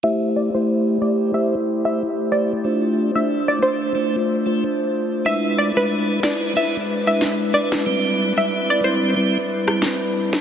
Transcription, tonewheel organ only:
X:1
M:4/4
L:1/16
Q:"Swing 16ths" 1/4=92
K:Am
V:1 name="Tonewheel organ"
[A,EGc]3 [A,EGc]3 [A,EGc]2 [A,EGc] z2 [A,EGc] z2 [A,EGc] z | [A,DFc]3 [A,DFc]3 [A,DFc]2 [A,DFc] z2 [A,DFc] z4 | [^G,DEB]3 [G,DEB]3 [G,DEB]2 [G,DEB] z2 [G,DEB] z2 [G,DEB] z | [G,CEB]3 [G,CEB]3 [G,CEB]2 [G,CEB] z2 [G,CEB] z4 |]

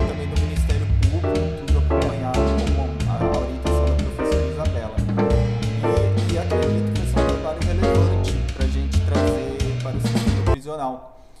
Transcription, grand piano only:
X:1
M:4/4
L:1/8
Q:"Swing" 1/4=182
K:F
V:1 name="Grand piano"
z6 z [D_G=GBe] | z3 [_DFGAe] z2 [^CFGAe] z | z3 [CEFAd] z2 [CEFAd] z | z [C_EGBd] z4 z [CFABd] |
z3 [CFABd] z3 [=B,_G_A_B_e] | z3 [_DF_A_c_e] z3 [D_GABf] | z6 z [DGBce] | z6 z [FGAce] |]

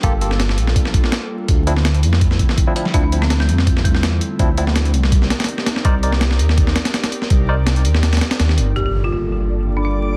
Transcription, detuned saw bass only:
X:1
M:4/4
L:1/8
Q:"Swing 16ths" 1/4=165
K:Gm
V:1 name="Detuned saw bass" clef=bass
G,,,3 B,,,2 z3 | D,,3 F,,2 z3 | D,,3 F,,2 =E,,2 z | D,,3 C,,2 z3 |
C,,3 E,,2 z3 | C,,3 E,,2 z E,, G,,, | z8 |]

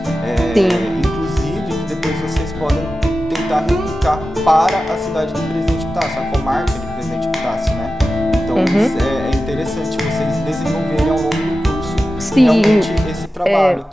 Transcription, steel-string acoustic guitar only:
X:1
M:4/4
L:1/16
Q:"Swing 16ths" 1/4=90
K:Ephr
V:1 name="Steel-string acoustic guitar"
[E,,B,,E,G,B,E]2 [E,G,B,E]2 [E,,B,,E,G,B,E] [E,G,B,E]2 [E,G,B,E]2 [E,G,B,E] [E,G,B,E]2 [E,,B,,E,G,B,E]2 [E,G,B,E] [E,G,B,E] | [D,A,DF]2 [D,A,D]2 [D,A,DF] [A,DF]2 [A,DF]2 [A,DF] [D,A,DF]2 [D,A,DF]2 [D,A,DF] [A,DF] | [C,E,A,EG]2 [E,A,EG]2 [C,E,A,EG] [A,EG]2 [A,EG]2 [A,EG] [E,A,EG]2 [C,E,A,EG]2 [E,A,EG] [A,EG] | [A,,E,A,CE]2 [E,A,CE]2 [A,,E,A,CE] [A,CE]2 [A,CE]2 [A,CE] [E,A,CE]2 [A,,E,A,CE]2 [E,A,CE] [A,CE] |
[E,,B,,E,G,B,E]2 [E,G,B,E]2 [E,,B,,E,G,B,E] [E,G,B,E]2 [E,G,B,E]2 [E,G,B,E] [E,G,B,E]2 [E,,B,,E,G,B,E]2 [E,G,B,E] [E,G,B,E] |]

